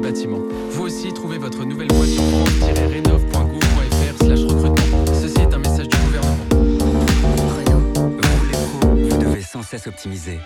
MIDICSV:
0, 0, Header, 1, 4, 480
1, 0, Start_track
1, 0, Tempo, 576923
1, 1577, Time_signature, 4, 2, 24, 8
1, 7784, End_track
2, 0, Start_track
2, 0, Title_t, "Synth keys"
2, 0, Program_c, 0, 88
2, 0, Note_on_c, 0, 57, 77
2, 0, Note_on_c, 0, 60, 67
2, 0, Note_on_c, 0, 65, 70
2, 0, Note_on_c, 0, 69, 81
2, 1544, Note_off_c, 0, 57, 0
2, 1544, Note_off_c, 0, 65, 0
2, 1545, Note_off_c, 0, 60, 0
2, 1545, Note_off_c, 0, 69, 0
2, 1577, Note_on_c, 0, 58, 75
2, 1577, Note_on_c, 0, 63, 71
2, 1577, Note_on_c, 0, 67, 67
2, 1577, Note_on_c, 0, 70, 83
2, 3464, Note_off_c, 0, 58, 0
2, 3464, Note_off_c, 0, 63, 0
2, 3464, Note_off_c, 0, 67, 0
2, 3464, Note_off_c, 0, 70, 0
2, 3498, Note_on_c, 0, 58, 77
2, 3498, Note_on_c, 0, 63, 71
2, 3498, Note_on_c, 0, 67, 69
2, 3498, Note_on_c, 0, 70, 86
2, 5384, Note_off_c, 0, 58, 0
2, 5384, Note_off_c, 0, 63, 0
2, 5384, Note_off_c, 0, 67, 0
2, 5384, Note_off_c, 0, 70, 0
2, 5418, Note_on_c, 0, 58, 76
2, 5418, Note_on_c, 0, 62, 71
2, 5418, Note_on_c, 0, 67, 73
2, 5418, Note_on_c, 0, 70, 87
2, 7304, Note_off_c, 0, 58, 0
2, 7304, Note_off_c, 0, 62, 0
2, 7304, Note_off_c, 0, 67, 0
2, 7304, Note_off_c, 0, 70, 0
2, 7337, Note_on_c, 0, 58, 76
2, 7337, Note_on_c, 0, 62, 71
2, 7337, Note_on_c, 0, 67, 70
2, 7337, Note_on_c, 0, 70, 84
2, 7784, Note_off_c, 0, 58, 0
2, 7784, Note_off_c, 0, 62, 0
2, 7784, Note_off_c, 0, 67, 0
2, 7784, Note_off_c, 0, 70, 0
2, 7784, End_track
3, 0, Start_track
3, 0, Title_t, "Analog synth bass"
3, 0, Program_c, 1, 38
3, 1577, Note_on_c, 1, 39, 109
3, 1672, Note_off_c, 1, 39, 0
3, 1817, Note_on_c, 1, 39, 96
3, 1912, Note_off_c, 1, 39, 0
3, 1936, Note_on_c, 1, 39, 99
3, 2031, Note_off_c, 1, 39, 0
3, 2177, Note_on_c, 1, 39, 102
3, 2272, Note_off_c, 1, 39, 0
3, 2297, Note_on_c, 1, 39, 97
3, 2392, Note_off_c, 1, 39, 0
3, 2538, Note_on_c, 1, 39, 104
3, 2632, Note_off_c, 1, 39, 0
3, 2778, Note_on_c, 1, 39, 106
3, 2872, Note_off_c, 1, 39, 0
3, 3016, Note_on_c, 1, 39, 104
3, 3111, Note_off_c, 1, 39, 0
3, 3257, Note_on_c, 1, 39, 110
3, 3352, Note_off_c, 1, 39, 0
3, 3498, Note_on_c, 1, 39, 104
3, 3592, Note_off_c, 1, 39, 0
3, 3737, Note_on_c, 1, 39, 103
3, 3832, Note_off_c, 1, 39, 0
3, 3857, Note_on_c, 1, 39, 108
3, 3952, Note_off_c, 1, 39, 0
3, 4098, Note_on_c, 1, 39, 98
3, 4192, Note_off_c, 1, 39, 0
3, 4217, Note_on_c, 1, 39, 100
3, 4312, Note_off_c, 1, 39, 0
3, 4458, Note_on_c, 1, 39, 108
3, 4552, Note_off_c, 1, 39, 0
3, 4696, Note_on_c, 1, 39, 104
3, 4791, Note_off_c, 1, 39, 0
3, 4936, Note_on_c, 1, 39, 104
3, 5031, Note_off_c, 1, 39, 0
3, 5178, Note_on_c, 1, 39, 101
3, 5272, Note_off_c, 1, 39, 0
3, 5418, Note_on_c, 1, 38, 100
3, 5512, Note_off_c, 1, 38, 0
3, 5658, Note_on_c, 1, 38, 105
3, 5752, Note_off_c, 1, 38, 0
3, 5777, Note_on_c, 1, 38, 106
3, 5872, Note_off_c, 1, 38, 0
3, 6018, Note_on_c, 1, 38, 106
3, 6112, Note_off_c, 1, 38, 0
3, 6138, Note_on_c, 1, 38, 101
3, 6232, Note_off_c, 1, 38, 0
3, 6378, Note_on_c, 1, 38, 104
3, 6472, Note_off_c, 1, 38, 0
3, 6619, Note_on_c, 1, 38, 105
3, 6713, Note_off_c, 1, 38, 0
3, 6856, Note_on_c, 1, 38, 109
3, 6951, Note_off_c, 1, 38, 0
3, 7098, Note_on_c, 1, 38, 104
3, 7192, Note_off_c, 1, 38, 0
3, 7337, Note_on_c, 1, 38, 112
3, 7432, Note_off_c, 1, 38, 0
3, 7577, Note_on_c, 1, 38, 104
3, 7672, Note_off_c, 1, 38, 0
3, 7697, Note_on_c, 1, 38, 95
3, 7784, Note_off_c, 1, 38, 0
3, 7784, End_track
4, 0, Start_track
4, 0, Title_t, "Drums"
4, 1577, Note_on_c, 9, 36, 117
4, 1577, Note_on_c, 9, 49, 99
4, 1578, Note_on_c, 9, 42, 73
4, 1661, Note_off_c, 9, 36, 0
4, 1661, Note_off_c, 9, 42, 0
4, 1661, Note_off_c, 9, 49, 0
4, 1816, Note_on_c, 9, 42, 68
4, 1899, Note_off_c, 9, 42, 0
4, 2057, Note_on_c, 9, 38, 115
4, 2058, Note_on_c, 9, 36, 116
4, 2058, Note_on_c, 9, 42, 79
4, 2140, Note_off_c, 9, 38, 0
4, 2141, Note_off_c, 9, 36, 0
4, 2141, Note_off_c, 9, 42, 0
4, 2296, Note_on_c, 9, 42, 84
4, 2379, Note_off_c, 9, 42, 0
4, 2536, Note_on_c, 9, 42, 80
4, 2538, Note_on_c, 9, 36, 110
4, 2620, Note_off_c, 9, 42, 0
4, 2621, Note_off_c, 9, 36, 0
4, 2776, Note_on_c, 9, 42, 73
4, 2859, Note_off_c, 9, 42, 0
4, 3016, Note_on_c, 9, 36, 115
4, 3016, Note_on_c, 9, 38, 109
4, 3016, Note_on_c, 9, 39, 88
4, 3019, Note_on_c, 9, 42, 72
4, 3099, Note_off_c, 9, 36, 0
4, 3100, Note_off_c, 9, 38, 0
4, 3100, Note_off_c, 9, 39, 0
4, 3102, Note_off_c, 9, 42, 0
4, 3260, Note_on_c, 9, 46, 81
4, 3343, Note_off_c, 9, 46, 0
4, 3498, Note_on_c, 9, 36, 120
4, 3498, Note_on_c, 9, 42, 73
4, 3581, Note_off_c, 9, 36, 0
4, 3582, Note_off_c, 9, 42, 0
4, 3737, Note_on_c, 9, 42, 69
4, 3820, Note_off_c, 9, 42, 0
4, 3977, Note_on_c, 9, 38, 111
4, 3978, Note_on_c, 9, 36, 115
4, 3978, Note_on_c, 9, 42, 76
4, 4060, Note_off_c, 9, 38, 0
4, 4061, Note_off_c, 9, 36, 0
4, 4061, Note_off_c, 9, 42, 0
4, 4216, Note_on_c, 9, 42, 84
4, 4300, Note_off_c, 9, 42, 0
4, 4457, Note_on_c, 9, 42, 82
4, 4458, Note_on_c, 9, 36, 111
4, 4540, Note_off_c, 9, 42, 0
4, 4541, Note_off_c, 9, 36, 0
4, 4696, Note_on_c, 9, 42, 76
4, 4779, Note_off_c, 9, 42, 0
4, 4936, Note_on_c, 9, 36, 115
4, 4937, Note_on_c, 9, 38, 110
4, 4937, Note_on_c, 9, 39, 90
4, 4939, Note_on_c, 9, 42, 72
4, 5019, Note_off_c, 9, 36, 0
4, 5020, Note_off_c, 9, 38, 0
4, 5020, Note_off_c, 9, 39, 0
4, 5023, Note_off_c, 9, 42, 0
4, 5180, Note_on_c, 9, 46, 77
4, 5263, Note_off_c, 9, 46, 0
4, 5418, Note_on_c, 9, 36, 122
4, 5418, Note_on_c, 9, 42, 72
4, 5501, Note_off_c, 9, 36, 0
4, 5501, Note_off_c, 9, 42, 0
4, 5656, Note_on_c, 9, 42, 71
4, 5740, Note_off_c, 9, 42, 0
4, 5897, Note_on_c, 9, 38, 111
4, 5898, Note_on_c, 9, 36, 122
4, 5898, Note_on_c, 9, 42, 77
4, 5980, Note_off_c, 9, 38, 0
4, 5981, Note_off_c, 9, 36, 0
4, 5981, Note_off_c, 9, 42, 0
4, 6136, Note_on_c, 9, 42, 83
4, 6219, Note_off_c, 9, 42, 0
4, 6376, Note_on_c, 9, 42, 78
4, 6378, Note_on_c, 9, 36, 112
4, 6459, Note_off_c, 9, 42, 0
4, 6461, Note_off_c, 9, 36, 0
4, 6616, Note_on_c, 9, 42, 72
4, 6699, Note_off_c, 9, 42, 0
4, 6856, Note_on_c, 9, 36, 121
4, 6856, Note_on_c, 9, 38, 110
4, 6856, Note_on_c, 9, 39, 88
4, 6859, Note_on_c, 9, 42, 73
4, 6939, Note_off_c, 9, 36, 0
4, 6939, Note_off_c, 9, 38, 0
4, 6939, Note_off_c, 9, 39, 0
4, 6942, Note_off_c, 9, 42, 0
4, 7099, Note_on_c, 9, 46, 79
4, 7182, Note_off_c, 9, 46, 0
4, 7337, Note_on_c, 9, 36, 120
4, 7337, Note_on_c, 9, 42, 73
4, 7421, Note_off_c, 9, 36, 0
4, 7421, Note_off_c, 9, 42, 0
4, 7576, Note_on_c, 9, 42, 69
4, 7659, Note_off_c, 9, 42, 0
4, 7784, End_track
0, 0, End_of_file